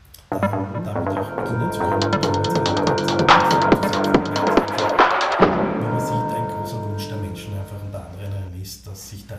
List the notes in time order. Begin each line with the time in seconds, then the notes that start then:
0.32 G2 D3
0.43 G3
0.53 G2
0.74 G3
0.85 G2
0.95 F2
1.06 G2
1.17 G2
1.38 G1
1.49 A#2
1.59 G3
1.80 F2
1.92 G2
2.02 G2 D3, closed hi-hat, riser
2.13 G1 G3, closed hi-hat
2.23 G2, mid tom, open hi-hat
2.34 G1, closed hi-hat
2.44 G3, closed hi-hat
2.55 G1 G2, closed hi-hat, mid tom
2.65 F2, open hi-hat
2.77 G1 G2, closed hi-hat
2.87 G2, closed hi-hat, mid tom
2.98 G1, open hi-hat
3.08 G1, open hi-hat
3.19 G1 A#2, closed hi-hat, mid tom
3.29 G3, clap, closed hi-hat
3.40 closed hi-hat
3.51 G1 F2, mid tom, open hi-hat
3.62 G1 G2, closed hi-hat
3.72 G2, kick, closed hi-hat
3.83 G1 G3, closed hi-hat, mid tom
3.93 G2, open hi-hat
4.04 G1, closed hi-hat
4.14 G3, kick, closed hi-hat, mid tom
4.25 G1 G2, closed hi-hat
4.36 F2, open hi-hat
4.47 G1 G2, closed hi-hat, mid tom
4.57 G2, kick, closed hi-hat
4.68 G1, closed hi-hat
4.78 G1, mid tom, open hi-hat
4.89 G1 A#2, closed hi-hat
5.00 G3, kick, clap, open hi-hat
5.11 closed hi-hat, mid tom
5.21 G1 F2, open hi-hat
5.32 G1 G2, closed hi-hat
5.42 G1 G2, kick, snare, clap, impact